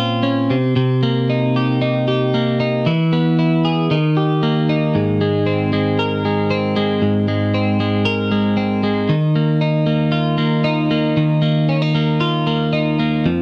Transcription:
0.00 0.50 A#2 medium
0.00 1.06 C4 medium
0.00 0.22 C#4 medium
0.00 0.55 F4 medium
0.23 0.55 C#4 medium
0.50 0.75 C3 medium
0.76 2.85 C3 medium
1.03 2.33 A#3 medium
1.30 1.80 D#4 medium
1.56 2.07 G4 medium
1.82 2.59 D#4 medium
2.08 2.91 G4 medium
2.34 2.91 A#3 medium
2.60 2.91 D#4 medium
2.86 3.90 E3 medium
3.13 3.96 B3 medium
3.39 3.96 E4 medium
3.65 3.95 G#4 medium
3.91 7.41 D#3 medium
4.17 5.24 G4 medium
4.43 5.21 A#3 medium
4.69 5.46 D#4 medium
4.95 7.01 G#2 medium
5.21 5.72 G#3 medium
5.46 6.49 C4 medium
5.73 6.24 G#3 medium
5.99 8.05 A#4 medium
6.25 6.75 G#3 medium
6.51 7.53 C4 medium
6.76 7.27 G#3 medium
7.02 9.10 G#2 medium
7.28 7.79 G#3 medium
7.54 8.56 C4 medium
7.80 8.30 G#3 medium
8.05 10.11 A#4 medium
8.31 8.82 G#3 medium
8.57 9.14 C4 medium
8.83 9.15 G#3 medium
9.09 11.16 D#3 medium
9.36 9.85 A#3 medium
9.61 10.63 D#4 medium
9.86 10.37 A#3 medium
10.12 12.20 F4 medium
10.38 10.90 A#3 medium
10.64 11.69 D#4 medium
10.91 11.41 A#3 medium
11.17 13.24 D#3 medium
11.42 11.94 A#3 medium
11.69 11.82 C#4 medium
11.82 12.72 D#4 medium
11.95 12.46 A#3 medium
12.21 13.42 F4 medium
12.47 12.98 A#3 medium
12.73 13.30 D#4 medium
12.99 13.30 A#3 medium
13.26 13.42 F2 medium

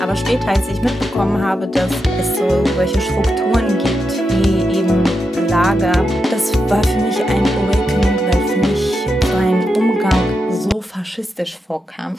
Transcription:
0.00 1.15 B3 medium
0.00 1.15 D4 medium
0.00 1.15 F#4 medium
0.00 1.16 A4 medium
0.00 1.41 A4 medium
0.00 2.07 B4 medium
0.00 0.77 C#5 medium
0.00 1.41 A5 loud
0.10 0.45 A1 medium
0.25 cross-stick medium
0.25 closed hi-hat medium
0.55 muted fingered electric bass stroke soft
0.55 kick medium
0.55 closed hi-hat soft
0.70 1.05 G#1 medium
0.87 snare soft
1.01 snare soft
1.15 1.39 A1 medium
1.15 1.98 B3 medium
1.15 1.98 D4 medium
1.15 1.98 F#4 medium
1.15 1.98 A4 medium
1.15 1.98 E5 medium
1.75 1.98 A#1 medium
1.75 snare loud
1.90 snare medium
2.04 2.28 A1 loud
2.04 2.47 A3 medium
2.04 6.49 C#4 medium
2.04 2.47 C#4 medium
2.04 2.47 E4 medium
2.04 2.47 F#4 medium
2.04 2.37 F#4 medium
2.04 6.49 B4 medium
2.04 2.47 B4 medium
2.04 6.49 E5 medium
2.04 kick loud
2.04 crash medium
2.34 2.67 G#4 medium
2.34 closed hi-hat medium
2.49 2.85 C#2 medium
2.49 3.47 A3 medium
2.49 3.47 C#4 medium
2.49 3.47 E4 medium
2.49 3.47 F#4 medium
2.49 3.47 B4 medium
2.49 closed hi-hat soft
2.65 2.94 B4 medium
2.65 snare medium
2.93 muted fingered electric bass stroke soft
2.93 kick medium
2.93 closed hi-hat medium
2.97 3.27 A4 medium
3.09 3.21 C#2 medium
3.09 closed hi-hat medium
3.24 3.54 F#4 medium
3.24 kick medium
3.24 closed hi-hat medium
3.54 4.37 A3 medium
3.54 4.38 C#4 medium
3.54 4.38 E4 medium
3.54 4.38 F#4 medium
3.54 4.38 B4 medium
3.54 kick medium
3.54 closed hi-hat medium
3.58 4.12 C#4 medium
3.69 closed hi-hat soft
3.84 4.08 B1 medium
3.84 snare medium
4.01 closed hi-hat soft
4.14 closed hi-hat medium
4.18 5.02 E4 medium
4.29 4.41 A#1 medium
4.29 snare soft
4.29 closed hi-hat soft
4.44 4.68 A1 medium
4.44 4.86 A3 medium
4.44 4.86 C#4 medium
4.44 4.86 E4 medium
4.44 4.86 F#4 medium
4.44 4.86 C#5 medium
4.44 kick loud
4.44 closed hi-hat medium
4.59 closed hi-hat soft
4.74 closed hi-hat medium
4.88 5.24 G#1 medium
4.88 5.85 A3 medium
4.88 5.85 C#4 medium
4.88 5.85 E4 medium
4.88 5.86 F#4 medium
4.88 5.86 B4 medium
4.88 closed hi-hat soft
5.05 snare medium
5.20 closed hi-hat soft
5.33 muted fingered electric bass stroke soft
5.33 closed hi-hat medium
5.37 5.97 E4 medium
5.48 5.84 A1 medium
5.48 closed hi-hat medium
5.64 closed hi-hat medium
5.79 closed hi-hat soft
5.94 6.18 C#2 medium
5.94 6.52 A3 medium
5.94 6.53 C#4 medium
5.94 6.54 E4 medium
5.94 6.54 F#4 medium
5.94 6.81 A4 loud
5.94 6.54 B4 medium
5.94 kick loud
5.94 closed hi-hat medium
6.08 snare soft
6.08 closed hi-hat soft
6.24 snare loud
6.40 closed hi-hat soft
6.54 7.00 B1 medium
6.54 7.22 A3 medium
6.54 7.23 C#4 medium
6.54 9.18 D4 medium
6.54 7.23 D4 medium
6.54 7.23 F#4 medium
6.54 9.18 B4 medium
6.54 7.23 B4 medium
6.54 9.19 F#5 medium
6.54 kick medium
6.54 closed hi-hat medium
6.68 closed hi-hat soft
6.83 7.16 F#4 medium
6.83 kick loud
6.83 closed hi-hat loud
6.99 closed hi-hat soft
7.13 8.05 A4 loud
7.13 closed hi-hat medium
7.28 7.63 B1 loud
7.28 8.25 A3 medium
7.28 8.25 C#4 medium
7.28 8.25 D4 medium
7.28 8.25 F#4 medium
7.28 8.26 B4 medium
7.28 closed hi-hat soft
7.45 snare medium
7.73 muted fingered electric bass stroke soft
7.73 kick medium
7.73 closed hi-hat medium
7.87 7.99 D2 medium
7.87 closed hi-hat medium
8.03 8.32 B4 loud
8.03 kick medium
8.03 closed hi-hat medium
8.18 closed hi-hat soft
8.31 9.15 A3 medium
8.31 9.15 C#4 medium
8.31 9.15 D4 medium
8.31 9.15 F#4 medium
8.31 8.49 A4 loud
8.31 9.15 B4 medium
8.31 kick medium
8.31 closed hi-hat medium
8.47 8.65 B4 medium
8.47 closed hi-hat soft
8.62 8.86 D2 loud
8.62 8.93 G#4 loud
8.62 snare loud
8.79 closed hi-hat soft
8.93 9.08 A4 medium
8.93 closed hi-hat medium
9.06 9.18 C2 medium
9.06 9.22 B4 loud
9.06 closed hi-hat soft
9.21 9.42 B1 medium
9.21 9.42 A3 medium
9.21 9.42 D4 medium
9.21 9.43 F#4 loud
9.21 9.53 F#4 medium
9.21 9.42 B4 medium
9.21 9.43 B4 loud
9.21 9.42 F#5 medium
9.21 kick loud
9.21 snare loud
9.21 crash medium
9.52 9.67 A4 medium
9.67 9.81 G#4 medium
9.81 9.95 A4 medium
9.96 10.52 A4 medium
10.11 10.32 B1 medium
10.11 10.32 A3 loud
10.11 10.32 D4 loud
10.11 10.33 D4 loud
10.11 10.32 F#4 loud
10.11 10.33 B4 loud
10.11 10.32 F#5 medium
10.11 kick loud
10.11 snare loud

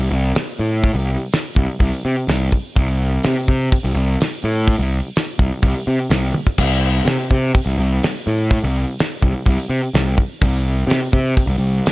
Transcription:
0.11 0.32 C2 medium
0.35 snare loud
0.35 open hi-hat medium
0.59 0.90 A2 medium
0.84 kick loud
0.84 open hi-hat soft
0.94 1.15 C2 medium
1.32 snare medium
1.32 open hi-hat soft
1.56 1.66 C2 medium
1.56 kick medium
1.80 1.90 C2 loud
1.80 kick loud
1.80 open hi-hat soft
2.05 2.15 C3 medium
2.28 2.48 C2 medium
2.28 snare loud
2.28 open hi-hat medium
2.52 kick medium
2.76 3.17 C2 loud
2.76 kick loud
2.76 open hi-hat medium
3.23 3.35 C3 medium
3.23 snare loud
3.23 open hi-hat medium
3.48 3.68 C3 medium
3.48 kick medium
3.72 kick loud
3.72 open hi-hat medium
3.84 3.94 C2 medium
3.95 4.15 C2 medium
4.20 snare loud
4.20 open hi-hat medium
4.44 4.74 A2 medium
4.67 kick loud
4.67 open hi-hat medium
4.79 5.00 C2 medium
5.16 snare loud
5.16 open hi-hat soft
5.39 5.49 C2 medium
5.39 kick medium
5.63 5.73 C2 loud
5.63 kick loud
5.63 open hi-hat medium
5.87 5.97 C3 medium
6.10 6.31 C2 medium
6.10 snare loud
6.10 open hi-hat medium
6.34 high tom medium
6.47 kick medium
6.58 7.00 C2 loud
6.58 kick loud
6.58 open hi-hat medium
6.58 crash medium
7.05 7.16 C3 medium
7.05 snare loud
7.05 open hi-hat medium
7.31 7.51 C3 medium
7.31 kick medium
7.55 kick loud
7.55 open hi-hat medium
7.66 7.76 C2 medium
7.78 7.98 C2 medium
8.03 snare loud
8.03 open hi-hat medium
8.27 8.57 A2 medium
8.51 kick loud
8.51 open hi-hat medium
8.64 8.83 C2 medium
8.99 snare loud
8.99 open hi-hat soft
9.22 9.32 C2 medium
9.22 kick medium
9.46 9.56 C2 loud
9.46 kick loud
9.46 open hi-hat medium
9.69 9.80 C3 medium
9.94 10.14 C2 medium
9.94 snare loud
9.94 open hi-hat medium
10.18 kick medium
10.42 10.83 C2 medium
10.42 kick loud
10.42 open hi-hat soft
10.87 10.98 C3 medium
10.87 snare loud
10.87 open hi-hat medium
11.13 11.34 C3 medium
11.13 kick medium
11.37 kick loud
11.37 open hi-hat medium
11.47 11.58 C2 medium
11.58 11.80 C2 medium
11.86 snare loud
11.86 open hi-hat medium

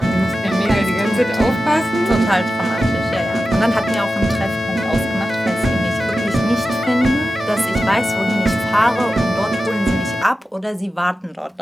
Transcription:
0.00 10.23 A2 medium
0.00 10.23 A3 medium
0.00 0.34 A4 medium
0.34 0.48 C#5 medium
0.34 snare soft
0.48 0.66 D5 loud
0.48 0.52 E5 loud
0.48 snare medium
0.66 1.05 E5 loud
0.66 0.69 F#5 loud
0.66 concert bass drum medium
0.66 snare loud
1.05 1.22 C#5 medium
1.05 snare medium
1.22 1.41 B4 medium
1.40 2.78 A4 medium
1.40 concert bass drum medium
1.40 snare loud
1.75 snare soft
1.93 snare medium
2.11 concert bass drum medium
2.11 snare loud
2.46 snare soft
2.64 snare medium
2.78 3.13 A4 medium
2.78 2.81 B4 medium
2.78 concert bass drum medium
2.78 snare medium
3.13 3.46 C#5 medium
3.13 3.17 E5 medium
3.13 snare soft
3.34 snare medium
3.46 3.52 E5 medium
3.52 3.84 D5 medium
3.52 concert bass drum medium
3.52 snare medium
3.84 3.88 E5 medium
3.84 snare medium
3.88 4.30 C#5 medium
4.22 concert bass drum medium
4.22 snare medium
4.30 4.35 D5 medium
4.35 4.78 C#5 medium
4.58 snare soft
4.76 4.83 B4 medium
4.76 snare medium
4.83 5.30 C#5 medium
4.93 concert bass drum medium
4.93 snare medium
5.28 5.47 B4 medium
5.28 snare soft
5.46 5.65 A4 medium
5.46 snare medium
5.63 6.00 C#5 loud
5.63 concert bass drum medium
5.63 snare loud
5.99 6.14 B4 medium
5.99 snare soft
6.14 6.18 E5 medium
6.14 snare medium
6.18 6.28 C#5 medium
6.28 6.35 E5 medium
6.34 6.66 D5 loud
6.34 concert bass drum soft
6.34 snare medium
6.66 6.83 D5 medium
6.66 6.70 E5 medium
6.66 snare medium
6.83 7.01 E5 loud
6.83 6.87 F#5 loud
7.01 7.36 C#5 loud
7.01 7.05 F#5 loud
7.01 concert bass drum medium
7.01 snare medium
7.36 7.40 E5 medium
7.40 7.57 D5 medium
7.40 snare soft
7.57 7.75 E5 medium
7.57 snare medium
7.75 7.82 F#5 loud
7.75 concert bass drum medium
7.75 snare medium
7.82 7.90 E5 medium
7.90 8.46 F#5 loud
8.11 snare soft
8.28 snare medium
8.46 8.82 A4 medium
8.46 concert bass drum medium
8.46 snare medium
8.81 8.88 C#5 medium
8.81 snare soft
8.88 8.96 D5 medium
8.96 9.13 C#5 medium
8.96 snare medium
9.13 9.18 E5 medium
9.13 concert bass drum soft
9.13 snare medium
9.18 9.54 D5 medium
9.52 9.60 C#5 medium
9.52 snare medium
9.60 9.67 D5 medium
9.67 10.23 C#5 medium
9.87 concert bass drum medium
9.87 snare medium

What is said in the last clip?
Und die mussten ja mega Ganz die ganze Zeit aufpassen. Total dramatisch, ja, ja. Und dann hatten wir auch einen Treffpunkt ausgemacht, falls sie mich wirklich nicht finden, dass ich weiß, wohin ich fahre und dort holen sie mich ab oder sie warten dort